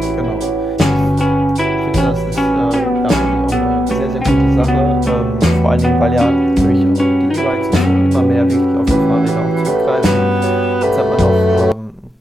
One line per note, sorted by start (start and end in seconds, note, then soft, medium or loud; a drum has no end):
0.00 0.76 A1 medium
0.00 4.22 C#4 medium
0.00 0.31 C#4 medium
0.00 0.84 E4 loud
0.00 4.21 F#4 medium
0.00 0.31 F#4 soft
0.00 4.22 G4 medium
0.00 0.31 G4 soft
0.00 4.22 B4 medium
0.00 0.31 C#5 medium
0.00 closed hi-hat medium
0.41 0.70 C#4 medium
0.41 0.70 F#4 soft
0.41 0.70 G4 medium
0.41 0.70 C#5 medium
0.41 closed hi-hat medium
0.78 1.92 G1 medium
0.78 1.04 A2 soft
0.78 1.03 G3 medium
0.78 1.08 C#4 medium
0.78 1.03 C#4 medium
0.78 1.20 C#4 medium
0.78 1.08 F#4 soft
0.78 1.03 F#4 medium
0.78 1.08 G4 soft
0.78 1.09 B4 medium
0.78 snare loud
0.78 closed hi-hat medium
1.17 1.47 C#4 medium
1.17 1.55 C#4 medium
1.17 1.47 F#4 soft
1.17 1.47 G4 soft
1.17 1.47 B4 medium
1.17 closed hi-hat medium
1.55 1.86 C#4 medium
1.55 1.98 E4 loud
1.55 1.86 F#4 medium
1.55 1.86 G4 soft
1.55 1.86 B4 medium
1.55 closed hi-hat medium
1.94 3.07 A1 medium
1.94 2.24 C#4 soft
1.94 2.24 F#4 soft
1.94 2.24 G4 soft
1.94 2.24 C#5 medium
1.94 kick medium
1.94 closed hi-hat medium
1.98 2.08 C#4 medium
2.32 2.63 C#4 medium
2.32 2.63 F#4 soft
2.32 2.63 G4 soft
2.32 2.63 B4 medium
2.32 closed hi-hat medium
2.38 2.73 C#4 medium
2.71 3.12 B3 medium
2.71 3.02 C#4 medium
2.71 3.01 F#4 soft
2.71 3.01 G4 soft
2.71 3.02 B4 medium
2.71 closed hi-hat medium
3.09 4.23 B1 medium
3.09 3.35 A2 medium
3.09 3.34 G3 medium
3.09 3.34 C#4 medium
3.09 3.34 F#4 medium
3.09 3.41 F#4 soft
3.09 snare loud
3.09 closed hi-hat medium
3.13 3.52 C#4 medium
3.13 3.41 C#4 medium
3.13 3.41 G4 soft
3.13 3.41 B4 medium
3.48 3.90 B3 medium
3.48 3.80 C#4 medium
3.48 closed hi-hat medium
3.52 3.80 F#4 medium
3.52 3.80 G4 medium
3.52 3.80 A4 medium
3.87 4.17 C#4 medium
3.87 4.17 F#4 soft
3.87 4.17 G4 soft
3.87 4.17 B4 medium
3.87 closed hi-hat medium
3.91 4.21 A3 medium
4.21 5.38 C#2 medium
4.21 4.27 C4 medium
4.21 closed hi-hat medium
4.25 4.62 C#4 medium
4.25 4.56 C#4 medium
4.25 4.60 C#4 medium
4.25 4.56 F#4 medium
4.25 4.63 G4 medium
4.25 4.56 G4 medium
4.25 4.65 G#4 medium
4.25 4.56 B4 medium
4.25 4.65 C5 medium
4.25 kick loud
4.60 4.66 A#3 medium
4.60 8.84 C#4 medium
4.60 8.84 F#4 medium
4.60 8.84 B4 medium
4.60 closed hi-hat medium
4.64 4.95 C#4 medium
4.64 4.95 F#4 soft
4.64 8.85 G4 medium
4.64 4.95 G4 soft
4.64 4.95 C#5 medium
4.68 5.03 B3 medium
5.02 5.33 C#4 medium
5.02 5.33 F#4 soft
5.02 5.34 G4 soft
5.02 5.33 A4 medium
5.02 closed hi-hat medium
5.07 5.84 A3 medium
5.41 6.54 E2 medium
5.41 5.66 A2 soft
5.41 5.66 G3 medium
5.41 5.66 C#4 medium
5.41 5.72 C#4 soft
5.41 5.65 F#4 medium
5.41 5.72 F#4 soft
5.41 5.72 G4 soft
5.41 5.72 B4 medium
5.41 snare loud
5.41 closed hi-hat medium
5.79 closed hi-hat medium
5.83 6.22 B3 medium
5.83 6.11 C#4 medium
5.83 6.11 F#4 soft
5.83 6.11 G4 medium
5.83 6.11 B4 medium
6.17 6.93 C#4 loud
6.17 closed hi-hat medium
6.22 6.49 C#4 medium
6.22 6.50 F#4 medium
6.22 6.50 G4 soft
6.22 6.50 B4 medium
6.56 7.69 G2 medium
6.56 6.88 F#4 soft
6.56 6.88 G4 soft
6.56 kick medium
6.56 closed hi-hat medium
6.61 6.88 C#4 soft
6.61 6.88 A4 medium
6.95 7.27 C#4 medium
6.95 7.26 F#4 soft
6.95 7.26 G4 soft
6.95 7.27 B4 medium
6.95 closed hi-hat medium
7.00 7.30 C#4 medium
7.30 7.36 D#4 medium
7.30 closed hi-hat medium
7.37 7.65 C#4 soft
7.37 7.76 E4 medium
7.37 7.65 F#4 soft
7.37 7.65 G4 soft
7.37 7.65 B4 medium
7.72 8.85 F#2 medium
7.72 7.97 A2 soft
7.72 7.97 G3 medium
7.72 7.97 C#4 medium
7.72 8.03 C#4 soft
7.72 7.97 F#4 medium
7.72 8.04 F#4 soft
7.72 8.03 G4 soft
7.72 8.03 A4 medium
7.72 snare medium
7.72 closed hi-hat medium
7.77 9.25 C#4 medium
8.11 8.42 C#4 medium
8.11 8.42 F#4 soft
8.11 8.42 G4 medium
8.11 8.42 B4 medium
8.11 closed hi-hat medium
8.50 8.80 C#4 medium
8.50 8.80 F#4 soft
8.50 8.80 G4 soft
8.50 8.80 A4 medium
8.50 closed hi-hat medium
8.86 10.00 A2 medium
8.86 9.69 E3 medium
8.86 11.72 C#4 medium
8.86 11.72 F#4 medium
8.86 11.72 G4 medium
8.86 11.72 B4 medium
8.86 kick loud
8.86 closed hi-hat medium
8.91 9.19 C#4 medium
8.91 9.19 F#4 medium
8.91 9.19 G4 medium
8.91 9.19 B4 medium
9.26 9.56 C#4 medium
9.26 9.56 F#4 medium
9.26 9.56 G4 medium
9.26 9.56 B4 medium
9.26 closed hi-hat medium
9.65 10.07 A3 medium
9.65 9.95 C#4 medium
9.65 9.95 F#4 medium
9.65 9.95 G4 medium
9.65 9.95 B4 medium
9.65 closed hi-hat medium
10.03 11.16 G2 medium
10.03 10.28 A2 medium
10.03 10.28 G3 medium
10.03 10.85 B3 medium
10.03 10.27 C#4 medium
10.03 10.33 C#4 medium
10.03 10.27 F#4 medium
10.03 10.34 F#4 soft
10.03 10.34 G4 soft
10.03 10.34 B4 medium
10.03 snare loud
10.03 closed hi-hat medium
10.42 10.72 C#4 medium
10.42 10.72 F#4 medium
10.42 10.72 G4 medium
10.42 10.72 C#5 medium
10.42 closed hi-hat medium
10.81 11.72 A3 loud
10.81 11.10 C#4 medium
10.81 11.10 F#4 medium
10.81 11.10 G4 medium
10.81 11.10 B4 medium
10.81 closed hi-hat medium
11.19 11.72 F#2 medium
11.19 11.49 C#4 medium
11.19 11.49 F#4 soft
11.19 11.48 G4 soft
11.19 11.49 B4 medium
11.19 kick medium
11.19 closed hi-hat medium
11.56 11.72 C#4 medium
11.56 11.72 F#4 medium
11.56 11.72 G4 medium
11.56 11.72 C#5 medium
11.56 closed hi-hat medium